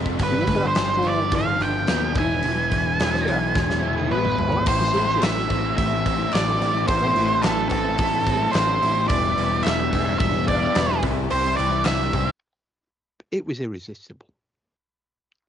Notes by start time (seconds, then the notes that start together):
Already playing: F1 F2 C3 F3 G3 A3 C4 F4 A4
0.06 kick
0.17 G1 G2 D3 F3 B3, kick, open hi-hat
0.21 D4 B4
0.47 G1 D3, kick, open hi-hat
0.67 C5
0.75 G1 F3, snare, open hi-hat
1.01 G1 G2 D3 F3 B3 D4, open hi-hat
1.07 D5
1.32 G1 F3, kick, open hi-hat
1.36 F5
1.59 G1 F4 G5, open hi-hat
1.87 D#2 G2 D3 F3 B3 D4, snare, open hi-hat
2.15 E1 E3 G#3 B3 G#5, kick, open hi-hat
2.19 E4
2.43 E1 E3, open hi-hat
2.71 E1 E3, kick, open hi-hat
2.99 E1 E3 G#3 B3, snare, open hi-hat
3.03 E4
3.15 snare
3.26 B1 E3, open hi-hat
3.54 E1 G#3, kick, snare
3.70 snare
3.82 E1 G#3 B3 E4, high tom
3.86 E3
3.98 high tom
4.11 A1 B3 B4, mid tom
4.25 mid tom
4.38 G#1 G#3, floor tom
4.52 floor tom
4.66 A1 A2 E3 A3 C4 E4 C5, kick, crash
4.94 A1 E3 A3 C4 E4, open hi-hat
5.08 A3 C4 E4
5.21 A1 A2 E3 A3 C4 E4 E5, snare, clap, open hi-hat
5.49 A1 E3 A3 C4 E4, kick, open hi-hat
5.64 A3 C4 E4
5.77 A1 A3 E5, kick, open hi-hat
5.91 A3 C4 E4
6.04 C4, kick, open hi-hat
6.19 A3 C4 E4
6.32 A1 A2 E3 A3 C4 E4 A4 D5, snare, clap, open hi-hat
6.47 A3 C4 E4
6.59 A1 E3 A3 C4 E4, open hi-hat
6.74 A3 C4 E4
6.87 A1 A2 E3 A3 C4 E4 C5, kick, open hi-hat
7.14 A1 E3 A3 C4 E4, open hi-hat
7.27 A3 C4 E4
7.41 A1 A2 E3 A3 C4 E4 A4, snare, clap, open hi-hat
7.69 A1 E3 A3 C4 E4 A4, kick, open hi-hat
7.83 A3 C4 E4
7.98 A1 A3, kick, open hi-hat
8.11 A3 C4 E4
8.26 C4, kick, open hi-hat
8.39 A3 C4 E4
8.51 A1 A2 E3 A3 C4 E4 A4 C5, clap, open hi-hat
8.55 snare
8.66 A3 C4 E4
8.80 A1 E3 A3 C4 E4, open hi-hat
8.93 A3 C4 E4
9.08 E1 E3 G3 B3 E4 D5, kick, open hi-hat
9.34 E1 E3 G3 B3 E4, open hi-hat
9.50 G3 B3 E4
9.63 E1 E3 G3 B3 E4 E5, snare, clap, open hi-hat
9.91 E1 E3 G3 B3 D4 E4, kick, open hi-hat
10.05 G3 B3 E4
10.19 E1 G3 E5, kick, open hi-hat
10.32 G3 B3 E4
10.47 D4 D5, kick, open hi-hat
10.59 G3 B3 E4
10.73 E1 E3 G3 B3 E4 B4, snare, clap, open hi-hat
10.87 G3 B3 E4
11.01 C2 C3 G3 C4 E4, kick, open hi-hat
11.15 G3 C4 E4
11.29 C2 C3 G3 C4 E4 C5, open hi-hat
11.57 C2 C3 E3 G3 C4 E4 D5, open hi-hat
11.70 G3 C4 E4
11.84 C2 C3 G3 C4 E4 E5, snare, clap, open hi-hat
12.12 C2 C3 G3 C4 E4, kick, open hi-hat
12.26 G3 C4 E4